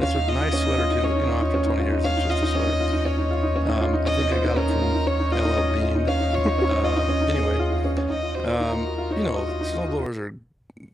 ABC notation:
X:1
M:4/4
L:1/16
Q:1/4=119
K:Db
V:1 name="Violin"
f2 e6 d6 z2 | f2 e6 d6 z2 | e2 c2 B4 d2 e4 z2 | f2 d4 e8 z2 |
e2 c2 B4 d2 e4 z2 |]
V:2 name="Grand piano"
D E F E D E F E D E F E D E F E | D E F E D E F E D E F E D E F E | D E F E D E F E D E F E D E F E | D E F E D E F E D E A A F F D D |
E F G F E F G F E F G F E F G F |]
V:3 name="Sub bass" clef=bass
E,,16- | E,,16- | E,,16- | E,,16 |
E,,16 |]